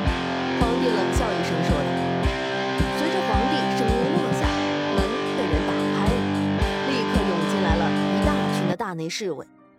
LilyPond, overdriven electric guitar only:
\new Staff \with { instrumentName = "Overdriven electric guitar" } { \clef bass \time 4/4 \key f \lydian \tempo 4 = 110 <f, c f>1 | <c g c'>1 | <g, d g>1 | <g, d g>1 | }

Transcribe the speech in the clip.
皇帝冷笑一声说道。随着皇帝声音落下，门被人打开了，立刻涌进来了一大群的大内侍卫，